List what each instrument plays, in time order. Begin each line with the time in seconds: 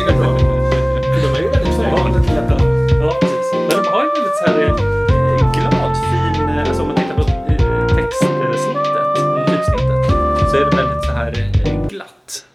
Already playing: flugelhorn D5
0.08 upright bass C2, grand piano F3 A#3 D#4 G4, flugelhorn C5, kick, closed hi-hat
0.39 kick, closed hi-hat
0.71 cross-stick, closed hi-hat
1.02 upright bass C2, closed hi-hat
1.33 upright bass D#2, closed hi-hat
1.53 kick, closed hi-hat
1.64 upright bass D2, grand piano F3 A#3 D#4 F4 A#5, closed hi-hat
1.86 grand piano G5
1.96 upright bass C2, grand piano A#5, cross-stick, closed hi-hat
2.18 kick
2.27 upright bass A#1, grand piano F3 A#3 D#4 A#4 F5, kick, closed hi-hat
2.49 kick
2.59 upright bass C2, flugelhorn A#4, kick, closed hi-hat
2.88 kick, closed hi-hat
3.11 flugelhorn C5, closed hi-hat
3.21 snare, closed hi-hat
3.52 grand piano F3 A#3 D#4 G4, open hi-hat
3.74 flugelhorn D5
3.84 closed hi-hat
4.15 closed hi-hat
4.37 flugelhorn D#5
4.46 grand piano F3 A#3 D#4 F4, snare, closed hi-hat
4.68 flugelhorn D5, kick
4.77 upright bass G1, flugelhorn A#4, closed hi-hat
5.09 upright bass F1, flugelhorn C5, kick, closed hi-hat
5.38 flugelhorn A4, kick, closed hi-hat
5.61 closed hi-hat
5.71 snare, closed hi-hat
6.02 upright bass F1, open hi-hat
6.34 closed hi-hat
6.64 grand piano G3 C4 F4 A4, closed hi-hat
6.96 grand piano G5, snare, closed hi-hat
7.18 kick
7.27 grand piano F5, kick, closed hi-hat
7.49 upright bass A1, kick
7.59 upright bass A#1, flugelhorn A#4, kick, closed hi-hat
7.88 kick, closed hi-hat
8.11 flugelhorn C5, closed hi-hat
8.20 grand piano D3 G3 C4 F4, snare, closed hi-hat
8.53 open hi-hat
8.74 flugelhorn D5
8.84 closed hi-hat
9.14 grand piano D3 G3 C4 F4, closed hi-hat
9.37 flugelhorn D#5
9.47 snare, closed hi-hat
9.68 kick
9.74 upright bass C2, flugelhorn B4, closed hi-hat
9.79 flugelhorn C5
10.08 upright bass D2, grand piano D3 G3 C4 F4, flugelhorn D5, kick, closed hi-hat
10.39 kick, closed hi-hat
10.71 snare, closed hi-hat
11.03 upright bass D2, closed hi-hat
11.34 upright bass G1, closed hi-hat
11.54 kick, closed hi-hat
11.64 grand piano D#3 F3 B3 D4, closed hi-hat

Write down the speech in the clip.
är bra. De är ju väldigt färgglada. Ja, precis. Men de har ju väldigt så här eh, glad, fin... eh, Alltså om man tittar på eh, textsnittet, Mm. typsnittet, så är det väldigt så här glatt.